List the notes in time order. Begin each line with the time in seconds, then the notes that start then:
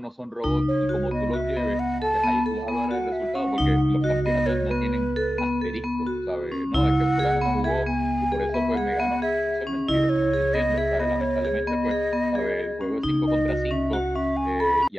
0.44 C#2 D#4
0.68 C#5
0.89 F#4
1.11 B3 D#5
1.33 F#4 E5
1.57 B3 D#5
1.79 F#5
2.02 A4 A5
2.23 B3
2.46 A4
2.68 B3 G#5
2.91 F#4 F#5
3.12 E5
3.35 C#4 F#5
3.58 C#2 D#4
4.02 F#4 D#5
4.24 B3 D#5
4.46 F#4 C#5
4.69 B3 B4
5.16 A4
5.38 B3
5.61 A4
5.84 B3
6.06 F#4
6.52 C#4
6.73 C#2 E4 F#5
7.19 G#4
7.41 B3
7.64 G#4 E5
7.87 B3 G#5
8.32 G#4
8.52 B3 E5
8.75 G#4 F#5
9.00 B3
9.22 G#4 E5
9.67 C#4
9.88 C#2 E4 D#5
10.09 C#5
10.34 G#4
10.54 B3 D#5
10.78 G#4 E5
11.00 B3 D#5
11.21 C#5
11.45 G#4
11.66 B3 D#5
11.91 G#4
12.13 B3
12.35 G#4
12.81 C#4
13.03 C#2 D#4
13.27 D#5
13.48 F#4
13.71 C#4 E5
13.93 F#4 F#5
14.15 C#4 E5
14.37 G#5
14.60 A4 B5
14.82 C#4